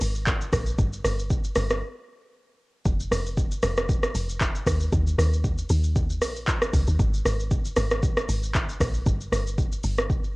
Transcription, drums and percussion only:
0.01 open hi-hat medium
0.01 shaker loud
0.15 shaker medium
0.27 kick loud
0.27 clap medium
0.27 shaker medium
0.41 shaker medium
0.53 kick loud
0.53 cross-stick medium
0.53 open hi-hat medium
0.53 shaker loud
0.66 shaker medium
0.78 kick loud
0.78 shaker medium
0.93 shaker medium
1.05 cross-stick medium
1.05 open hi-hat medium
1.05 shaker medium
1.19 shaker medium
1.30 kick loud
1.30 shaker medium
1.44 shaker medium
1.55 cross-stick loud
1.55 open hi-hat medium
1.55 shaker medium
1.70 cross-stick loud
1.70 shaker medium
2.86 kick loud
2.86 shaker medium
3.00 shaker medium
3.12 cross-stick medium
3.12 open hi-hat medium
3.12 shaker medium
3.26 shaker soft
3.37 kick loud
3.37 shaker medium
3.51 shaker medium
3.63 cross-stick loud
3.63 open hi-hat medium
3.63 shaker medium
3.77 cross-stick loud
3.77 shaker medium
3.89 kick loud
3.89 shaker medium
4.03 cross-stick loud
4.03 shaker medium
4.15 open hi-hat medium
4.15 shaker loud
4.29 shaker medium
4.41 kick loud
4.41 clap medium
4.41 shaker medium
4.55 shaker medium
4.67 kick loud
4.67 cross-stick medium
4.67 open hi-hat medium
4.67 shaker loud
4.80 shaker medium
4.93 kick loud
4.93 shaker medium
5.07 shaker medium
5.19 cross-stick medium
5.19 open hi-hat medium
5.19 shaker medium
5.33 shaker medium
5.44 kick medium
5.44 shaker medium
5.58 shaker medium
5.69 open hi-hat medium
5.69 shaker medium
5.84 shaker medium
5.96 kick loud
5.96 shaker medium
6.10 shaker medium
6.22 cross-stick medium
6.22 open hi-hat medium
6.22 shaker loud
6.36 shaker medium
6.48 kick loud
6.48 clap medium
6.48 shaker medium
6.62 cross-stick loud
6.62 shaker medium
6.74 kick loud
6.74 open hi-hat medium
6.74 shaker loud
6.87 shaker medium
6.99 kick loud
6.99 shaker medium
7.14 shaker medium
7.25 cross-stick medium
7.25 open hi-hat medium
7.25 shaker medium
7.40 shaker medium
7.51 kick loud
7.51 shaker medium
7.65 shaker medium
7.76 cross-stick loud
7.76 open hi-hat medium
7.76 shaker medium
7.91 cross-stick loud
7.91 shaker medium
8.03 kick loud
8.03 shaker medium
8.17 cross-stick loud
8.17 shaker medium
8.29 open hi-hat medium
8.29 shaker loud
8.43 shaker medium
8.54 kick medium
8.54 clap medium
8.54 shaker medium
8.69 shaker medium
8.80 kick loud
8.80 cross-stick loud
8.80 open hi-hat medium
8.80 shaker loud
8.94 shaker medium
9.06 kick loud
9.06 shaker medium
9.21 shaker medium
9.32 cross-stick medium
9.32 open hi-hat medium
9.32 shaker medium
9.47 shaker medium
9.58 kick loud
9.58 shaker medium
9.72 shaker medium
9.83 open hi-hat medium
9.83 shaker medium
9.98 cross-stick loud
9.98 shaker medium
10.10 kick loud
10.10 shaker medium
10.24 shaker medium

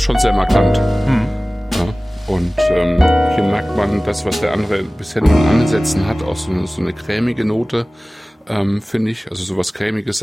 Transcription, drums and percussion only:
0.49 brush sweep soft
0.49 snare soft
1.72 brush sweep soft
1.72 snare soft
1.72 hi-hat pedal soft
2.98 brush sweep soft
4.32 brush sweep soft
4.32 snare soft
4.32 hi-hat pedal soft
5.26 kick soft
5.26 ride soft

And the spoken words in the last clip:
schon sehr markant. Ja. Und ähm, hier merkt man das, was der andere bisher nur in Ansätzen hat, auch so eine, so eine cremige Note, ähm, finde ich. Also sowas cremiges